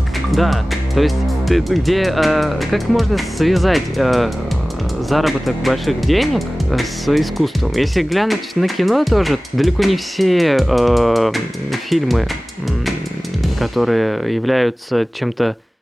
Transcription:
0.00 1.46 C2 medium
0.15 clap medium
0.15 closed hi-hat medium
0.24 high woodblock medium
0.34 closed hi-hat medium
0.53 kick loud
0.53 closed hi-hat medium
0.53 high woodblock medium
0.72 clap loud
0.72 closed hi-hat medium
0.91 closed hi-hat medium
1.09 closed hi-hat medium
1.28 open hi-hat medium
1.47 4.49 D1 medium
1.47 kick loud
1.47 closed hi-hat medium
1.66 closed hi-hat medium
1.76 kick medium
1.85 closed hi-hat medium
2.04 closed hi-hat medium
2.23 clap loud
2.23 closed hi-hat medium
2.42 closed hi-hat medium
2.61 clap medium
2.61 closed hi-hat medium
2.80 closed hi-hat medium
2.99 kick loud
2.99 closed hi-hat medium
3.18 clap medium
3.18 closed hi-hat medium
3.37 closed hi-hat medium
3.56 kick loud
3.56 closed hi-hat medium
3.75 clap loud
3.75 closed hi-hat medium
3.94 closed hi-hat medium
4.13 closed hi-hat medium
4.32 closed hi-hat medium
4.51 7.34 E1 medium
4.51 kick loud
4.51 closed hi-hat medium
4.70 closed hi-hat medium
4.80 kick medium
4.89 closed hi-hat medium
5.08 closed hi-hat medium
5.27 clap loud
5.27 closed hi-hat medium
5.46 closed hi-hat medium
5.65 clap medium
5.65 closed hi-hat medium
5.84 closed hi-hat medium
6.03 kick loud
6.03 closed hi-hat medium
6.22 clap medium
6.22 closed hi-hat medium
6.41 closed hi-hat medium
6.60 kick loud
6.60 closed hi-hat medium
6.79 clap loud
6.79 closed hi-hat medium
6.98 closed hi-hat medium
7.17 closed hi-hat medium
7.36 closed hi-hat medium
7.55 kick loud
7.55 closed hi-hat medium
7.74 closed hi-hat medium
7.84 kick medium
7.93 closed hi-hat medium
8.12 closed hi-hat medium
8.31 clap loud
8.31 closed hi-hat medium
8.50 closed hi-hat medium
8.69 clap medium
8.69 closed hi-hat medium
8.88 closed hi-hat medium
9.07 kick loud
9.07 closed hi-hat medium
9.26 clap medium
9.26 closed hi-hat medium
9.45 closed hi-hat medium
9.64 kick medium
9.64 closed hi-hat medium
9.83 clap loud
9.83 closed hi-hat medium
10.02 closed hi-hat medium
10.21 closed hi-hat medium
10.40 closed hi-hat medium
10.59 kick loud
10.59 closed hi-hat medium
10.78 closed hi-hat medium
10.87 kick medium
10.97 closed hi-hat medium
11.16 closed hi-hat medium
11.35 clap loud
11.35 closed hi-hat medium
11.54 closed hi-hat medium
11.73 clap medium
11.73 closed hi-hat medium
11.92 closed hi-hat medium
12.11 kick loud
12.11 closed hi-hat medium
12.30 clap medium
12.30 closed hi-hat medium
12.49 closed hi-hat medium
12.68 kick loud
12.68 closed hi-hat medium
12.87 clap loud
12.87 closed hi-hat medium
13.06 closed hi-hat medium
13.25 closed hi-hat medium
13.34 kick medium
13.44 13.61 E1 loud
13.44 kick loud
13.44 crash medium

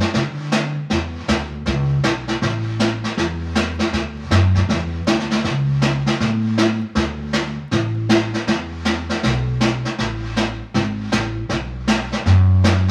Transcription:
0.00 snare soft
0.14 0.76 D3 medium
0.14 brush sweep medium
0.14 snare soft
0.52 snare medium
0.52 hi-hat pedal medium
0.90 1.21 E2 medium
0.90 brush sweep medium
0.90 snare soft
1.28 1.60 D2 medium
1.28 snare medium
1.28 hi-hat pedal medium
1.66 1.99 C#2 medium
1.66 brush sweep medium
1.66 snare soft
2.04 2.36 B1 medium
2.04 snare medium
2.04 hi-hat pedal medium
2.28 snare soft
2.42 3.02 A1 medium
2.42 brush sweep soft
2.42 snare soft
2.79 snare medium
2.79 hi-hat pedal medium
3.04 snare soft
3.18 3.78 E2 medium
3.18 brush sweep soft
3.18 snare soft
3.55 snare medium
3.55 hi-hat pedal medium
3.79 snare soft
3.92 4.23 D2 medium
3.92 brush sweep soft
3.92 snare soft
4.31 4.63 F#2 medium
4.31 snare medium
4.31 hi-hat pedal soft
4.55 kick soft
4.55 snare soft
4.69 5.01 E2 medium
4.69 brush sweep soft
4.69 snare soft
5.07 5.39 D2 medium
5.07 snare medium
5.07 hi-hat pedal medium
5.19 snare soft
5.30 snare soft
5.44 6.05 C#2 medium
5.44 brush sweep medium
5.44 snare soft
5.82 snare medium
5.82 hi-hat pedal medium
6.06 snare soft
6.20 6.81 A2 medium
6.20 brush sweep soft
6.20 snare soft
6.58 snare medium
6.58 hi-hat pedal soft
6.95 7.56 D2 medium
6.95 brush sweep medium
6.95 snare soft
7.33 snare medium
7.33 hi-hat pedal medium
7.71 8.32 A1 medium
7.71 brush sweep soft
7.71 snare soft
8.09 snare medium
8.09 hi-hat pedal medium
8.34 snare soft
8.47 9.08 E2 medium
8.47 brush sweep soft
8.47 snare soft
8.85 snare medium
8.85 hi-hat pedal medium
9.09 snare soft
9.23 9.84 B1 medium
9.23 brush sweep soft
9.23 snare soft
9.61 snare medium
9.61 hi-hat pedal medium
9.85 snare soft
9.98 10.59 A1 medium
9.98 brush sweep medium
9.98 snare soft
10.36 snare medium
10.36 hi-hat pedal soft
10.74 11.06 G#1 medium
10.74 brush sweep soft
10.74 snare soft
11.12 11.44 A1 medium
11.12 snare medium
11.12 hi-hat pedal medium
11.49 12.10 B1 medium
11.49 brush sweep medium
11.49 snare soft
11.87 snare medium
11.87 hi-hat pedal soft
12.12 snare soft
12.26 12.86 F#2 medium
12.26 brush sweep medium
12.26 snare soft
12.64 snare medium
12.64 hi-hat pedal medium

